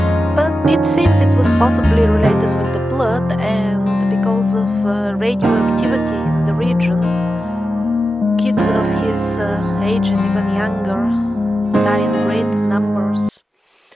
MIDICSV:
0, 0, Header, 1, 5, 480
1, 0, Start_track
1, 0, Tempo, 794702
1, 1353, Time_signature, 4, 2, 24, 8
1, 3758, Tempo, 789474
1, 8055, End_track
2, 0, Start_track
2, 0, Title_t, "Steel-string acoustic guitar"
2, 0, Program_c, 0, 25
2, 0, Note_on_c, 0, 56, 52
2, 0, Note_on_c, 0, 61, 55
2, 0, Note_on_c, 0, 63, 57
2, 0, Note_on_c, 0, 65, 51
2, 624, Note_off_c, 0, 63, 0
2, 626, Note_off_c, 0, 65, 0
2, 628, Note_on_c, 0, 65, 40
2, 630, Note_off_c, 0, 61, 0
2, 631, Note_on_c, 0, 63, 43
2, 637, Note_on_c, 0, 61, 41
2, 866, Note_off_c, 0, 56, 0
2, 866, Note_off_c, 0, 61, 0
2, 869, Note_off_c, 0, 65, 0
2, 869, Note_on_c, 0, 56, 46
2, 870, Note_off_c, 0, 63, 0
2, 873, Note_on_c, 0, 61, 57
2, 877, Note_on_c, 0, 63, 53
2, 879, Note_on_c, 0, 65, 58
2, 1100, Note_off_c, 0, 65, 0
2, 1105, Note_off_c, 0, 63, 0
2, 1108, Note_off_c, 0, 61, 0
2, 1108, Note_on_c, 0, 65, 42
2, 1110, Note_off_c, 0, 56, 0
2, 1112, Note_on_c, 0, 63, 38
2, 1115, Note_on_c, 0, 61, 38
2, 1119, Note_on_c, 0, 56, 34
2, 1350, Note_off_c, 0, 56, 0
2, 1352, Note_off_c, 0, 65, 0
2, 1354, Note_off_c, 0, 63, 0
2, 1354, Note_on_c, 0, 41, 50
2, 1355, Note_off_c, 0, 61, 0
2, 1355, Note_on_c, 0, 48, 43
2, 1357, Note_on_c, 0, 56, 47
2, 1359, Note_on_c, 0, 60, 49
2, 1363, Note_on_c, 0, 65, 50
2, 1589, Note_off_c, 0, 65, 0
2, 1593, Note_off_c, 0, 60, 0
2, 1596, Note_on_c, 0, 65, 28
2, 1597, Note_off_c, 0, 41, 0
2, 1597, Note_off_c, 0, 48, 0
2, 1598, Note_off_c, 0, 56, 0
2, 1600, Note_on_c, 0, 60, 29
2, 1608, Note_on_c, 0, 55, 27
2, 2323, Note_off_c, 0, 60, 0
2, 2332, Note_on_c, 0, 60, 38
2, 2336, Note_off_c, 0, 65, 0
2, 2339, Note_on_c, 0, 65, 35
2, 2357, Note_off_c, 0, 55, 0
2, 3282, Note_on_c, 0, 51, 40
2, 3284, Note_off_c, 0, 60, 0
2, 3284, Note_on_c, 0, 55, 47
2, 3285, Note_on_c, 0, 58, 50
2, 3286, Note_on_c, 0, 63, 46
2, 3288, Note_off_c, 0, 65, 0
2, 3291, Note_on_c, 0, 65, 57
2, 3513, Note_off_c, 0, 65, 0
2, 3520, Note_off_c, 0, 63, 0
2, 3520, Note_on_c, 0, 65, 33
2, 3522, Note_off_c, 0, 51, 0
2, 3523, Note_off_c, 0, 55, 0
2, 3523, Note_off_c, 0, 58, 0
2, 3527, Note_on_c, 0, 63, 30
2, 3532, Note_on_c, 0, 58, 23
2, 4235, Note_off_c, 0, 58, 0
2, 4243, Note_off_c, 0, 63, 0
2, 4243, Note_on_c, 0, 58, 36
2, 4250, Note_on_c, 0, 63, 38
2, 4255, Note_off_c, 0, 65, 0
2, 4257, Note_on_c, 0, 65, 37
2, 5190, Note_on_c, 0, 49, 49
2, 5193, Note_on_c, 0, 53, 51
2, 5194, Note_off_c, 0, 58, 0
2, 5194, Note_off_c, 0, 63, 0
2, 5196, Note_on_c, 0, 56, 55
2, 5196, Note_on_c, 0, 60, 55
2, 5197, Note_off_c, 0, 65, 0
2, 5200, Note_on_c, 0, 65, 53
2, 5423, Note_off_c, 0, 65, 0
2, 5430, Note_off_c, 0, 60, 0
2, 5430, Note_on_c, 0, 65, 31
2, 5432, Note_off_c, 0, 49, 0
2, 5434, Note_off_c, 0, 53, 0
2, 5436, Note_off_c, 0, 56, 0
2, 5437, Note_on_c, 0, 60, 29
2, 6143, Note_on_c, 0, 53, 38
2, 6153, Note_off_c, 0, 65, 0
2, 6159, Note_off_c, 0, 60, 0
2, 6162, Note_on_c, 0, 60, 39
2, 6171, Note_on_c, 0, 65, 41
2, 7107, Note_off_c, 0, 53, 0
2, 7112, Note_on_c, 0, 44, 50
2, 7116, Note_on_c, 0, 51, 55
2, 7117, Note_on_c, 0, 56, 55
2, 7118, Note_off_c, 0, 60, 0
2, 7118, Note_on_c, 0, 60, 50
2, 7119, Note_off_c, 0, 65, 0
2, 7121, Note_on_c, 0, 68, 55
2, 7122, Note_on_c, 0, 63, 55
2, 7343, Note_off_c, 0, 68, 0
2, 7347, Note_off_c, 0, 63, 0
2, 7350, Note_on_c, 0, 68, 34
2, 7351, Note_off_c, 0, 60, 0
2, 7352, Note_off_c, 0, 44, 0
2, 7354, Note_off_c, 0, 51, 0
2, 7355, Note_off_c, 0, 56, 0
2, 7355, Note_on_c, 0, 63, 29
2, 7358, Note_on_c, 0, 60, 28
2, 7361, Note_on_c, 0, 56, 24
2, 8055, Note_off_c, 0, 56, 0
2, 8055, Note_off_c, 0, 60, 0
2, 8055, Note_off_c, 0, 63, 0
2, 8055, Note_off_c, 0, 68, 0
2, 8055, End_track
3, 0, Start_track
3, 0, Title_t, "Soft synth lead"
3, 0, Program_c, 1, 80
3, 874, Note_on_c, 1, 58, 108
3, 1116, Note_on_c, 1, 56, 102
3, 1125, Note_off_c, 1, 58, 0
3, 1599, Note_off_c, 1, 56, 0
3, 1860, Note_on_c, 1, 53, 69
3, 2075, Note_off_c, 1, 53, 0
3, 2103, Note_on_c, 1, 55, 78
3, 2815, Note_on_c, 1, 56, 91
3, 2824, Note_off_c, 1, 55, 0
3, 3057, Note_on_c, 1, 55, 88
3, 3066, Note_off_c, 1, 56, 0
3, 3529, Note_off_c, 1, 55, 0
3, 3769, Note_on_c, 1, 51, 76
3, 3988, Note_off_c, 1, 51, 0
3, 4004, Note_on_c, 1, 53, 75
3, 4457, Note_off_c, 1, 53, 0
3, 4492, Note_on_c, 1, 56, 75
3, 4736, Note_on_c, 1, 58, 91
3, 4745, Note_off_c, 1, 56, 0
3, 4965, Note_off_c, 1, 58, 0
3, 4969, Note_on_c, 1, 56, 82
3, 5417, Note_off_c, 1, 56, 0
3, 5680, Note_on_c, 1, 53, 79
3, 5919, Note_on_c, 1, 55, 89
3, 5928, Note_off_c, 1, 53, 0
3, 6629, Note_off_c, 1, 55, 0
3, 6632, Note_on_c, 1, 58, 103
3, 6856, Note_off_c, 1, 58, 0
3, 6875, Note_on_c, 1, 56, 84
3, 7107, Note_on_c, 1, 58, 90
3, 7116, Note_off_c, 1, 56, 0
3, 7585, Note_on_c, 1, 56, 84
3, 7594, Note_off_c, 1, 58, 0
3, 7826, Note_off_c, 1, 56, 0
3, 7830, Note_on_c, 1, 56, 85
3, 8055, Note_off_c, 1, 56, 0
3, 8055, End_track
4, 0, Start_track
4, 0, Title_t, "Upright piano"
4, 0, Program_c, 2, 0
4, 0, Control_c, 2, 64, 127
4, 0, Note_on_c, 2, 51, 39
4, 0, Note_on_c, 2, 53, 42
4, 0, Note_on_c, 2, 61, 49
4, 380, Note_off_c, 2, 51, 0
4, 382, Note_off_c, 2, 53, 0
4, 385, Note_off_c, 2, 61, 0
4, 389, Note_on_c, 2, 51, 37
4, 391, Note_on_c, 2, 53, 34
4, 394, Note_on_c, 2, 61, 45
4, 605, Note_off_c, 2, 51, 0
4, 606, Note_off_c, 2, 53, 0
4, 608, Note_off_c, 2, 61, 0
4, 1345, Note_on_c, 2, 53, 35
4, 1351, Note_on_c, 2, 41, 30
4, 1351, Note_on_c, 2, 48, 34
4, 1353, Note_on_c, 2, 60, 35
4, 1358, Note_on_c, 2, 67, 39
4, 1361, Control_c, 2, 64, 0
4, 1474, Control_c, 2, 64, 127
4, 3254, Note_off_c, 2, 53, 0
4, 3257, Note_off_c, 2, 41, 0
4, 3257, Note_off_c, 2, 48, 0
4, 3258, Note_off_c, 2, 60, 0
4, 3260, Note_off_c, 2, 67, 0
4, 3275, Note_on_c, 2, 53, 38
4, 3279, Note_on_c, 2, 58, 35
4, 3280, Note_on_c, 2, 46, 36
4, 3282, Note_on_c, 2, 39, 36
4, 3285, Note_on_c, 2, 63, 34
4, 3288, Note_on_c, 2, 67, 40
4, 3290, Control_c, 2, 64, 0
4, 3395, Control_c, 2, 64, 127
4, 5169, Note_off_c, 2, 53, 0
4, 5172, Note_off_c, 2, 46, 0
4, 5172, Note_off_c, 2, 58, 0
4, 5173, Note_off_c, 2, 39, 0
4, 5174, Note_off_c, 2, 63, 0
4, 5176, Note_off_c, 2, 67, 0
4, 5186, Note_on_c, 2, 53, 39
4, 5187, Note_on_c, 2, 60, 37
4, 5189, Note_on_c, 2, 37, 41
4, 5190, Note_on_c, 2, 44, 39
4, 5194, Note_on_c, 2, 61, 38
4, 5196, Note_on_c, 2, 65, 43
4, 5205, Control_c, 2, 64, 0
4, 5322, Control_c, 2, 64, 127
4, 7083, Note_off_c, 2, 53, 0
4, 7084, Note_off_c, 2, 60, 0
4, 7085, Note_off_c, 2, 37, 0
4, 7085, Note_off_c, 2, 44, 0
4, 7087, Note_off_c, 2, 61, 0
4, 7088, Note_off_c, 2, 65, 0
4, 7110, Note_on_c, 2, 56, 40
4, 7114, Note_on_c, 2, 44, 38
4, 7114, Note_on_c, 2, 51, 37
4, 7114, Note_on_c, 2, 60, 40
4, 7117, Note_on_c, 2, 63, 35
4, 7120, Note_on_c, 2, 72, 45
4, 7121, Control_c, 2, 64, 0
4, 7222, Control_c, 2, 64, 127
4, 8055, Note_off_c, 2, 44, 0
4, 8055, Note_off_c, 2, 51, 0
4, 8055, Note_off_c, 2, 56, 0
4, 8055, Note_off_c, 2, 60, 0
4, 8055, Note_off_c, 2, 63, 0
4, 8055, Note_off_c, 2, 72, 0
4, 8055, End_track
5, 0, Start_track
5, 0, Title_t, "Fingered electric bass"
5, 0, Program_c, 3, 33
5, 0, Note_on_c, 3, 41, 68
5, 609, Note_off_c, 3, 41, 0
5, 637, Note_on_c, 3, 43, 70
5, 871, Note_off_c, 3, 43, 0
5, 871, Note_on_c, 3, 41, 74
5, 1094, Note_off_c, 3, 41, 0
5, 1108, Note_on_c, 3, 39, 58
5, 1335, Note_off_c, 3, 39, 0
5, 8055, End_track
0, 0, End_of_file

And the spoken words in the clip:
but it seems it was possibly related with the blood, and because of uh, radioactivity in the region, kids of his uh, age and even younger uh, die in great numbers